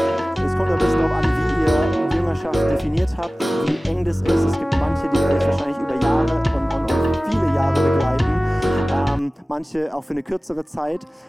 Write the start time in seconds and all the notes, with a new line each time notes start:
Already playing: E4 F#4 A#4 C#5
0.18 cross-stick, closed hi-hat
0.36 F#1 F#4, closed hi-hat
0.80 G#1 E4 F#4 A#4 C#5, closed hi-hat, tambourine
1.23 A#1, kick, cross-stick, closed hi-hat
1.49 G#1, closed hi-hat
1.66 F#1 E4 F#4 A#4 C#5, kick, open hi-hat, tambourine
1.92 E4 A#4 C#5, closed hi-hat
2.10 F#1, cross-stick, closed hi-hat, high woodblock
2.53 G#1 E4 F#4 A#4 C#5, closed hi-hat, tambourine
2.79 F#1, closed hi-hat
2.97 kick, closed hi-hat
3.23 closed hi-hat, high woodblock
3.40 E4 F#4 A#4 C#5, open hi-hat, tambourine
3.66 F#4 A#4, snare, closed hi-hat
3.84 F#1, closed hi-hat
4.27 F#1 C#4 E4 F#4 A#4 C#5, closed hi-hat, tambourine
4.53 closed hi-hat, high woodblock
4.72 E1, kick, cross-stick, closed hi-hat
5.14 F#1 E4 F#4 A#4 C#5, closed hi-hat, tambourine
5.40 E4 A#4 C#5, closed hi-hat
5.58 C#4, closed hi-hat, high woodblock
6.01 A#1 E4 F#4 A#4 C#5, closed hi-hat, tambourine
6.26 E4, closed hi-hat
6.45 G#1, kick, cross-stick, closed hi-hat
6.70 closed hi-hat, high woodblock
6.88 E1 D#4 E4 F#4 A#4 C#5, cross-stick, closed hi-hat, tambourine
7.14 closed hi-hat
7.32 F#1 E4, closed hi-hat
7.75 E4 F#4 A#4 C#5, closed hi-hat, tambourine
8.00 A#1, closed hi-hat, high woodblock
8.19 G#1 F#4, kick, cross-stick, closed hi-hat
8.62 F#1 E4 F#4 A#4 C#5, closed hi-hat, tambourine
8.88 E4 A#4 C#5, closed hi-hat
9.07 A#1, cross-stick, closed hi-hat, high woodblock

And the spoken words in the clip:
es kommt ein bisschen darauf an, wie ihr Jüngerschaft definiert habt, wie eng das ist. Es gibt manche, die werde ich wahrscheinlich über Jahre und, und, und viele Jahre begleiten. Ähm, manche auch für eine kürzere Zeit.